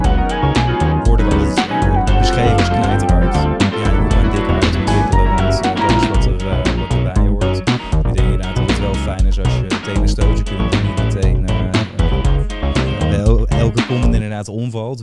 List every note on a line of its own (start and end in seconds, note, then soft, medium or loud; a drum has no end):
0.00 2.05 D#3 medium
0.00 2.03 F#3 medium
0.00 2.05 G#3 medium
0.00 2.04 B3 medium
0.00 0.24 B3 medium
0.00 2.03 C#4 medium
0.04 0.22 C#2 loud
0.04 0.17 D#4 medium
0.04 0.16 F#4 medium
0.04 0.16 B4 loud
0.04 0.32 F#5 loud
0.04 kick loud
0.04 closed hi-hat medium
0.17 0.52 F#3 medium
0.17 0.52 C#4 medium
0.17 0.52 D#4 medium
0.17 0.52 A#4 medium
0.17 muted clean electric guitar stroke soft
0.29 0.42 B3 medium
0.29 0.42 D#4 medium
0.29 0.41 F#4 medium
0.29 0.42 B4 medium
0.29 0.43 G#5 medium
0.29 closed hi-hat medium
0.42 0.52 C#2 medium
0.42 0.54 B3 medium
0.42 0.54 D#4 medium
0.42 0.54 F#4 medium
0.42 0.55 C#5 medium
0.42 1.15 G#5 loud
0.55 0.74 B1 medium
0.55 muted clean electric guitar stroke soft
0.55 snare loud
0.55 clap loud
0.55 closed hi-hat medium
0.67 1.03 F#3 medium
0.67 0.79 B3 medium
0.67 1.03 C#4 medium
0.67 0.79 D#4 medium
0.67 1.03 D#4 medium
0.67 1.03 F4 medium
0.67 0.79 F#4 medium
0.67 0.80 B4 medium
0.80 0.99 D#2 loud
0.80 1.00 B3 medium
0.80 0.92 D#4 medium
0.80 0.92 F#4 medium
0.80 0.92 B4 medium
0.80 closed hi-hat medium
0.93 muted clean electric guitar stroke medium
1.05 kick loud
1.05 closed hi-hat medium
1.18 1.54 F#3 loud
1.18 1.54 C#4 loud
1.18 1.54 D#4 medium
1.18 1.54 B4 loud
1.18 muted clean electric guitar stroke soft
1.31 1.49 C#2 medium
1.31 1.52 B3 medium
1.31 1.43 D#4 loud
1.31 1.43 F#4 loud
1.31 1.43 B4 loud
1.31 closed hi-hat medium
1.44 muted clean electric guitar stroke medium
1.56 1.63 F#5 loud
1.56 muted clean electric guitar stroke soft
1.56 snare loud
1.56 clap medium
1.56 closed hi-hat medium
1.69 2.04 F#3 medium
1.69 1.81 B3 medium
1.69 2.05 C#4 medium
1.69 2.05 D#4 medium
1.69 1.81 D#4 medium
1.69 1.81 F#4 medium
1.69 1.81 B4 medium
1.69 2.05 B4 loud
1.69 1.97 G#5 loud
1.82 2.00 F#1 medium
1.82 kick medium
1.82 closed hi-hat medium
1.94 2.48 F#5 loud
1.94 muted clean electric guitar stroke medium
2.07 2.26 G1 loud
2.07 3.84 F3 medium
2.07 5.10 A3 medium
2.07 2.28 C4 medium
2.07 3.84 C4 medium
2.07 5.10 D4 medium
2.07 2.19 F4 medium
2.07 3.84 G4 medium
2.07 2.19 A4 medium
2.07 2.19 C5 medium
2.07 kick loud
2.07 closed hi-hat medium
2.20 2.55 G3 medium
2.20 2.55 C4 medium
2.20 2.56 F4 medium
2.20 2.56 A4 medium
2.20 muted clean electric guitar stroke soft
2.32 2.45 C4 medium
2.32 2.44 F4 medium
2.32 2.44 A4 medium
2.32 2.45 C5 medium
2.32 closed hi-hat medium
2.45 2.60 G1 loud
2.45 2.56 C4 medium
2.45 2.57 F4 medium
2.45 2.57 A4 medium
2.45 2.58 D5 medium
2.45 2.83 F5 loud
2.58 2.77 F1 medium
2.58 muted clean electric guitar stroke soft
2.58 snare loud
2.58 clap loud
2.58 closed hi-hat medium
2.70 3.06 G3 medium
2.70 3.06 C4 medium
2.70 2.82 C4 medium
2.70 3.06 F4 medium
2.70 2.82 F4 medium
2.70 2.82 A4 medium
2.70 3.06 A4 medium
2.70 2.83 C5 medium
2.83 3.02 G1 medium
2.83 3.04 C4 medium
2.83 2.96 F4 medium
2.83 2.95 A4 medium
2.83 2.95 C5 medium
2.83 3.37 G5 loud
2.83 closed hi-hat medium
2.96 muted clean electric guitar stroke medium
3.09 3.27 F2 medium
3.09 kick loud
3.09 closed hi-hat medium
3.21 3.57 G3 medium
3.21 3.57 C4 medium
3.21 3.57 F4 medium
3.21 3.57 A4 loud
3.21 muted clean electric guitar stroke medium
3.34 3.53 D2 medium
3.34 3.55 C4 medium
3.34 3.46 F4 medium
3.34 3.46 A4 medium
3.34 3.46 C5 medium
3.34 3.56 F5 loud
3.34 closed hi-hat medium
3.47 muted clean electric guitar stroke medium
3.60 3.69 G2 medium
3.60 muted clean electric guitar stroke soft
3.60 snare loud
3.60 clap medium
3.60 closed hi-hat loud
3.72 3.85 G3 loud
3.72 3.85 C4 loud
3.72 3.85 C4 medium
3.72 3.85 F4 medium
3.72 3.85 A4 medium
3.72 3.84 A4 loud
3.72 3.85 C5 medium
3.85 3.95 E1 loud
3.85 5.11 E3 medium
3.85 4.16 F#3 loud
3.85 5.12 B3 medium
3.85 4.16 D4 medium
3.85 4.16 E4 medium
3.85 6.12 F#4 medium
3.85 4.16 A4 loud
3.85 muted clean electric guitar stroke soft
3.85 kick medium
3.85 closed hi-hat medium
3.98 4.07 D#1 loud
3.98 muted clean electric guitar stroke soft
4.10 4.29 E1 loud
4.10 4.31 A3 medium
4.10 4.23 D4 medium
4.10 4.22 F#4 medium
4.10 4.22 B4 medium
4.10 kick loud
4.10 closed hi-hat loud
4.23 4.59 F#3 loud
4.23 4.59 D4 loud
4.23 4.59 E4 medium
4.23 4.59 F#4 loud
4.23 muted clean electric guitar stroke soft
4.36 4.49 A3 medium
4.36 4.48 D4 medium
4.36 4.48 F#4 medium
4.36 4.48 B4 medium
4.36 closed hi-hat medium
4.49 4.58 E1 loud
4.49 4.60 A3 medium
4.49 4.61 D4 medium
4.49 4.61 F#4 medium
4.49 4.62 C#5 medium
4.61 4.80 E1 loud
4.61 muted clean electric guitar stroke soft
4.61 snare loud
4.61 clap medium
4.61 closed hi-hat medium
4.74 5.09 F#3 medium
4.74 4.86 A3 medium
4.74 5.10 D4 medium
4.74 4.86 D4 medium
4.74 5.10 E4 medium
4.74 4.86 F#4 medium
4.74 4.87 B4 medium
4.74 5.10 B4 loud
4.87 5.05 G#1 medium
4.87 5.07 A3 medium
4.87 4.99 D4 medium
4.87 4.99 F#4 loud
4.87 4.98 B4 medium
4.87 5.11 G#5 loud
4.87 open hi-hat medium
4.99 muted clean electric guitar stroke soft
5.12 5.31 F#1 medium
5.12 6.13 E3 medium
5.12 6.13 G3 medium
5.12 6.13 A#3 medium
5.12 6.13 C#4 medium
5.12 5.41 A#5 loud
5.12 kick loud
5.12 closed hi-hat medium
5.25 5.60 G3 medium
5.25 5.60 E4 medium
5.25 5.61 F#4 medium
5.25 5.61 A#4 medium
5.25 muted clean electric guitar stroke soft
5.38 5.56 F#1 loud
5.38 5.58 G3 medium
5.38 5.50 C#4 medium
5.38 5.50 E4 medium
5.38 5.49 A#4 loud
5.38 5.64 E5 loud
5.38 closed hi-hat medium
5.50 muted clean electric guitar stroke medium
5.63 5.72 F#5 medium
5.63 muted clean electric guitar stroke soft
5.63 snare medium
5.63 closed hi-hat loud
5.75 6.11 G3 medium
5.75 5.87 G3 medium
5.75 5.87 C#4 medium
5.75 6.11 E4 medium
5.75 5.88 E4 medium
5.75 6.11 F#4 medium
5.75 5.88 A#4 medium
5.75 6.12 A#4 loud
5.75 snare medium
5.81 6.12 A#5 medium
5.88 6.07 A#1 medium
5.88 muted clean electric guitar stroke soft
5.88 snare medium
5.88 closed hi-hat medium
6.03 snare medium
6.14 6.32 B1 loud
6.14 6.34 F#3 medium
6.14 6.26 C#4 medium
6.14 6.26 D#4 medium
6.14 6.25 A#4 medium
6.14 kick loud
6.14 closed hi-hat medium
6.27 muted clean electric guitar stroke soft
6.39 6.52 F#3 medium
6.39 6.52 C#4 medium
6.39 6.51 D#4 medium
6.39 6.52 A#4 medium
6.39 closed hi-hat medium
6.52 6.61 B1 medium
6.52 6.64 F#3 soft
6.52 6.64 C#4 soft
6.52 6.64 D#4 soft
6.52 6.65 B4 medium
6.65 6.83 A#1 medium
6.65 muted clean electric guitar stroke soft
6.65 snare loud
6.65 clap medium
6.65 closed hi-hat medium
6.78 6.89 F#3 soft
6.78 6.90 C#4 medium
6.78 6.90 D#4 medium
6.78 6.90 A#4 medium
6.90 7.09 B1 medium
6.90 7.11 F#3 medium
6.90 7.03 C#4 medium
6.90 7.02 D#4 medium
6.90 7.02 A#4 medium
6.90 closed hi-hat medium
7.03 muted clean electric guitar stroke soft
7.16 7.34 G#2 medium
7.16 kick loud
7.16 closed hi-hat medium
7.28 muted clean electric guitar stroke soft
7.41 7.59 F#2 medium
7.41 7.62 F#3 medium
7.41 7.54 C#4 medium
7.41 7.53 D#4 loud
7.41 7.53 A#4 medium
7.41 closed hi-hat medium
7.54 muted clean electric guitar stroke soft
7.67 7.76 B2 loud
7.67 muted clean electric guitar stroke soft
7.67 snare loud
7.67 clap medium
7.67 closed hi-hat medium
7.79 7.91 F#3 medium
7.79 7.91 C#4 medium
7.79 7.92 D#4 medium
7.79 7.92 A#4 medium
7.92 8.01 D#2 medium
7.92 muted clean electric guitar stroke soft
7.92 kick medium
7.92 closed hi-hat medium
8.05 8.14 A#1 medium
8.05 muted clean electric guitar stroke soft
8.18 8.36 B1 loud
8.18 8.38 F#3 medium
8.18 8.30 C#4 medium
8.18 8.30 D#4 medium
8.18 8.29 A#4 medium
8.18 kick loud
8.18 closed hi-hat medium
8.30 muted clean electric guitar stroke soft
8.43 8.55 F#3 medium
8.43 8.55 C#4 medium
8.43 8.55 D#4 medium
8.43 8.55 A#4 medium
8.43 closed hi-hat medium
8.56 8.65 B1 medium
8.56 8.67 F#3 soft
8.56 8.68 C#4 medium
8.56 8.68 D#4 medium
8.56 8.69 B4 medium
8.68 8.96 A#1 medium
8.68 snare loud
8.68 clap medium
8.68 closed hi-hat medium
8.81 8.92 F#3 medium
8.81 8.93 C#4 medium
8.81 8.93 D#4 medium
8.81 8.94 A#4 medium
8.94 9.12 C#2 medium
8.94 9.14 F#3 medium
8.94 9.06 C#4 medium
8.94 9.06 D#4 medium
8.94 9.06 A#4 medium
8.94 closed hi-hat medium
9.07 muted clean electric guitar stroke soft
9.19 kick loud
9.19 closed hi-hat medium
9.32 muted clean electric guitar stroke soft
9.45 9.63 B1 medium
9.45 9.65 F#3 medium
9.45 9.57 C#4 medium
9.45 9.57 D#4 medium
9.45 9.56 A#4 medium
9.45 closed hi-hat medium
9.58 muted clean electric guitar stroke medium
9.70 muted clean electric guitar stroke soft
9.70 snare medium
9.70 clap medium
9.70 closed hi-hat medium
9.83 9.94 F#3 medium
9.83 9.95 C#4 medium
9.83 9.95 D#4 medium
9.83 9.95 A#4 medium
9.96 10.14 G#1 medium
9.96 muted clean electric guitar stroke soft
9.96 kick medium
9.96 closed hi-hat medium
10.08 muted clean electric guitar stroke medium
10.21 10.39 A1 loud
10.21 10.41 G#3 medium
10.21 10.33 C#4 medium
10.21 10.33 E4 medium
10.21 10.32 B4 medium
10.21 kick loud
10.21 closed hi-hat medium
10.34 muted clean electric guitar stroke soft
10.46 10.59 G#3 medium
10.46 10.58 C#4 medium
10.46 10.58 E4 medium
10.46 10.59 B4 medium
10.46 closed hi-hat medium
10.59 10.69 A1 loud
10.59 10.71 G#3 soft
10.59 10.71 C#4 medium
10.59 10.71 E4 medium
10.59 10.72 C#5 medium
10.72 10.90 G#1 medium
10.72 muted clean electric guitar stroke soft
10.72 snare loud
10.72 clap medium
10.72 closed hi-hat medium
10.84 10.96 G#3 medium
10.84 10.96 C#4 medium
10.84 10.96 E4 medium
10.84 10.97 B4 medium
10.97 11.16 A1 medium
10.97 11.17 G#3 medium
10.97 11.09 C#4 medium
10.97 11.09 E4 medium
10.97 11.09 B4 medium
10.97 closed hi-hat medium
11.10 muted clean electric guitar stroke medium
11.23 11.41 B1 medium
11.23 kick loud
11.23 closed hi-hat medium
11.35 muted clean electric guitar stroke soft
11.48 11.66 A1 medium
11.48 11.68 G#3 medium
11.48 11.61 C#4 medium
11.48 11.60 E4 medium
11.48 11.60 B4 medium
11.48 closed hi-hat medium
11.61 muted clean electric guitar stroke soft
11.73 11.83 A2 medium
11.73 muted clean electric guitar stroke soft
11.73 snare medium
11.73 clap medium
11.73 closed hi-hat medium
11.86 muted clean electric guitar stroke soft
11.99 12.08 E2 medium
11.99 12.11 G#3 medium
11.99 12.11 C#4 medium
11.99 12.11 E4 medium
11.99 12.10 B4 medium
11.99 kick medium
11.99 closed hi-hat medium
12.11 12.21 C2 medium
12.11 12.23 G#3 soft
12.11 12.24 C#4 medium
12.11 12.24 E4 medium
12.11 12.25 B4 medium
12.24 12.43 C#2 loud
12.24 12.45 G#3 medium
12.24 12.36 D#4 medium
12.24 12.36 F4 medium
12.24 12.36 C5 medium
12.24 kick loud
12.24 closed hi-hat medium
12.37 muted clean electric guitar stroke soft
12.49 12.62 G#3 medium
12.49 12.62 D#4 medium
12.49 12.61 F4 medium
12.49 12.62 C5 medium
12.49 closed hi-hat medium
12.62 12.72 C#2 medium
12.62 12.74 G#3 medium
12.62 12.74 D#4 medium
12.62 12.74 F4 medium
12.62 12.75 C#5 medium
12.75 12.93 C2 medium
12.75 muted clean electric guitar stroke soft
12.75 snare loud
12.75 clap medium
12.75 closed hi-hat medium
12.87 12.99 G#3 medium
12.87 12.99 D#4 medium
12.87 12.99 F4 medium
12.87 13.00 C5 medium
13.00 13.19 D#2 medium
13.00 13.21 G#3 medium
13.00 13.12 D#4 medium
13.00 13.12 F4 medium
13.00 13.12 C5 medium
13.00 closed hi-hat medium
13.13 muted clean electric guitar stroke soft
13.26 kick loud
13.26 closed hi-hat medium
13.38 muted clean electric guitar stroke soft
13.51 13.69 C#2 medium
13.51 13.72 G#3 medium
13.51 13.63 D#4 medium
13.51 13.63 F4 medium
13.51 13.63 C5 medium
13.51 closed hi-hat medium
13.64 muted clean electric guitar stroke soft
13.77 muted clean electric guitar stroke soft
13.77 snare medium
13.77 clap medium
13.77 closed hi-hat medium
13.89 14.01 G#3 medium
13.89 14.01 D#4 medium
13.89 14.02 F4 medium
13.89 14.02 C5 medium
14.02 14.21 A#1 medium
14.02 muted clean electric guitar stroke soft
14.02 kick medium
14.02 closed hi-hat medium
14.15 muted clean electric guitar stroke soft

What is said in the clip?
uh, word ik altijd beschreven als knijterhard. Van ja, je moet maar een dikke uit ontwikkelen, want ja. uh, dat is wat, er, uh, wat erbij hoort. Nu denk je inderdaad dat het wel fijn is als je het een stootje kunt en niet meteen uh, bij el elke comment inderdaad omvalt.